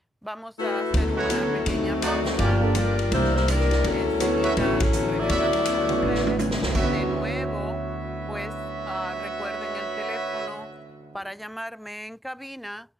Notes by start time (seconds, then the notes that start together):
0.58 A3 E4 F#4 B4
0.92 D2 D3 F#3 B3 C#4 E4 A4, kick, ride
1.16 E4 F#4 B4 C#5
1.29 D3 F#3 B3 C#4 E4 F#4, hi-hat pedal, ride
1.66 D2 D3 D#3 F#3 A3 C4 D#4 F#4, kick, ride
2.02 D3 F#3 C4 D#4 F#4 C5 D5, hi-hat pedal, ride
2.25 snare
2.38 G1 G2 F3 A#3 D4 F4 G4 A#4 D5, kick, ride
2.62 A#3 D4 F4 A4
2.74 G2 F3 G3 A#3 D4 F4 A#4, hi-hat pedal, ride
2.99 ride
3.10 C2 C3 E3 A#3 D4 E4 G4 C5, kick, ride
3.24 snare
3.36 A#3 E4 G4 C5, snare
3.46 C3 E3 G3 A#3 D4 E4 A#4, hi-hat pedal, ride
3.60 snare
3.71 snare, ride
3.82 D2 D3 F#3 B3 C#4 E4, kick, ride
3.87 A4
4.20 D3 F#3 B3 C#4 E4 F#4, hi-hat pedal, ride
4.43 F#4 B4 C#5 E5, ride
4.56 A1 D3 E3 F#3 A3 B3 C#4 F#4, kick, ride
4.80 F#3 C#4 E4 A4, kick, ride
4.93 D3 F#3 B3 C#4, hi-hat pedal
5.19 A3 E4 F#4 D5
5.29 D2 D3 F#3 B3 C#4 F#4 B4 C#5 E5, kick, ride
5.53 ride
5.65 D3 F#3 B3 C#4, hi-hat pedal, ride
5.88 C#3 B3 E4 F#4, ride
6.02 A1 D3 F#3 B3 C#4, high tom
6.15 snare
6.27 high tom
6.38 D3 F#3 B3 C#4, hi-hat pedal, high tom
6.51 snare
6.62 C#2 D2, snare
6.67 D3
6.72 D2 F#3 B3 F#4 B4 C#5 E5, kick, crash
6.78 C#4
6.82 B3 E4
6.87 C#4 F#4